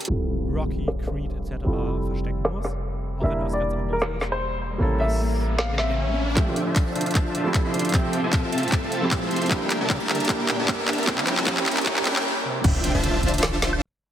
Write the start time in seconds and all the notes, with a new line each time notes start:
0.00 closed hi-hat
0.05 G3 C4, closed hi-hat
0.09 D1 E4 F4 A4, impact
0.88 snare
1.07 snare
1.64 F1 G3 C4 E4 F4
1.68 A4
2.45 snare
2.65 snare
3.21 E1 G3 A#3 D4 E4 A#4 E5, riser
3.53 D5
3.93 A#4
4.02 snare
4.21 snare
4.32 C5
4.78 A1 G3 A#3 C#4 E4
4.82 A4
5.00 E5
5.59 F5, snare
5.78 E5, snare
6.35 F3 A3 C4 D4 F4 C5 E5 G5, kick, clap, closed hi-hat, riser
6.39 G4
6.56 closed hi-hat
6.67 D4 F4 C5 E5 A5
6.76 kick, clap, closed hi-hat
6.95 D4 F4 C5 E5 A5, closed hi-hat
7.01 closed hi-hat
7.06 closed hi-hat
7.11 closed hi-hat
7.15 kick, clap, closed hi-hat
7.35 closed hi-hat
7.44 F3 A3 C4 E4
7.48 G4
7.54 kick, clap, closed hi-hat
7.65 D4 F4 C5 E5 C6
7.74 closed hi-hat
7.79 closed hi-hat
7.85 closed hi-hat
7.89 F3 A3, closed hi-hat
7.94 C4 F4 G4 A4 E5, kick, clap, closed hi-hat
8.13 closed hi-hat
8.24 C4 F4 A4 E5 A5
8.33 kick, clap, closed hi-hat
8.52 C4 F4 A4 E5 A5, closed hi-hat
8.58 closed hi-hat
8.63 closed hi-hat
8.68 closed hi-hat
8.72 kick, clap, closed hi-hat
8.92 closed hi-hat
9.01 F3 A3 C4 E4 G4
9.11 kick, clap, closed hi-hat
9.22 C4 F4 A4 E5 C6
9.31 closed hi-hat
9.36 closed hi-hat
9.42 closed hi-hat
9.46 G3 A#3, closed hi-hat
9.51 D4 E4 G4 E5, kick, clap, closed hi-hat
9.70 clap, closed hi-hat
9.81 D4 G4 A#4 E5 A5
9.90 kick, clap, closed hi-hat
10.09 D4 G4 A#4 E5 A5, clap, closed hi-hat
10.15 closed hi-hat
10.20 closed hi-hat
10.25 G3 A#3, closed hi-hat
10.29 D4 E4 G4 A#4, kick, clap, closed hi-hat
10.49 clap, closed hi-hat
10.59 D4 G4 A#4 E5 A5
10.68 kick, clap, closed hi-hat
10.88 D4 G4 A#4 E5 A5, clap, closed hi-hat
10.93 closed hi-hat
10.98 closed hi-hat
11.03 G3 A#3, closed hi-hat
11.07 C#4 E4 G4 A#4 E5 G5, kick, clap, closed hi-hat
11.18 clap
11.27 clap, closed hi-hat
11.37 C#4 G4 A#4 E5 A5, clap
11.45 G3 A#3 C#4 E4 G4 A#4 E5 G5, kick, clap, closed hi-hat
11.57 clap
11.66 clap, closed hi-hat
11.71 closed hi-hat
11.77 C#4 G4 A#4 E5 A5, clap, closed hi-hat
11.81 G3 A#3, closed hi-hat
11.86 C#4 E4 G4 A#4 E5 G5, kick, clap, closed hi-hat
11.96 clap
12.04 G3 A#3 C#4 E4 G4 A#4 E5 G5, clap, closed hi-hat
12.08 G4
12.16 clap
12.64 D1 D4 F4 C5 E5 G5, kick, closed hi-hat, crash, impact
12.84 closed hi-hat
12.95 D1 D4 F4 C5 E5 A5
13.04 closed hi-hat
13.23 D1 D4 F4 C5 E5 A5, closed hi-hat
13.28 closed hi-hat
13.34 closed hi-hat
13.38 closed hi-hat
13.43 snare, closed hi-hat
13.62 snare, closed hi-hat
13.73 high woodblock